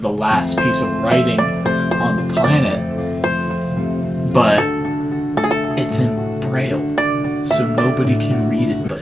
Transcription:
0.30 F2 A3 C4 F4
0.57 A3 C5
0.84 F4
1.11 F3 A3 E5
1.38 F4 D5
1.64 C3 A3 C5
1.91 C4 C5
2.18 F4
2.37 E5
2.44 F2 A3 C4 F4 D5
2.71 A3
2.98 F4
3.24 F3 A3 C5
3.50 F4
3.76 C3 A3
4.04 C4
4.31 F4
4.57 D3 D4 F#4 A4
4.85 D4
5.11 F#4
5.37 A3 D4 A4
5.44 G#4
5.51 A4
5.64 F#4
5.90 A2 D4
6.17 F#4
6.44 F#4
6.70 D3 D4 F#4
6.98 D4 D5
7.24 F#4
7.50 A3 D4 E5
7.77 F#4 D5
8.03 A2 D4
8.31 F#4
8.57 E4
8.70 F#4
8.83 B2 A3 D4

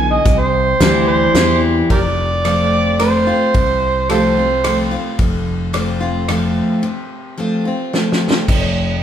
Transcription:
Already playing: B1 D3 G#5
0.12 D#5
0.25 C2 C3, kick, closed hi-hat
0.39 C5
0.80 D2 E3 G3 C4 E4, snare, closed hi-hat
1.07 C5
1.34 E2 E3 G3 C4 E4, snare, closed hi-hat
1.90 F1 F2 G4 A#4 D5, kick, ride
2.45 F3 A3 C4 F4, cross-stick, ride
2.99 F3 A3 C4 F4 C5, cross-stick, ride
3.27 C4 F4
3.54 C2 C3, kick, ride
4.10 F3 A3 C4 F4 G4 A4 C5, cross-stick, ride
4.37 C4 F4
4.64 F3 A3 C4 F4, cross-stick, ride
4.91 C4 F4
5.19 F1 F2, kick, ride
5.73 F3 A3 C4 F4, cross-stick, ride
6.00 C4 F4
6.28 F3 A3 C4 F4, cross-stick, ride
6.83 C3
7.38 F3 A3 C4 F4
7.65 C4 F4
7.93 F3 A3 C4 F4, snare
8.12 snare
8.31 snare
8.48 F1 F2, kick, crash

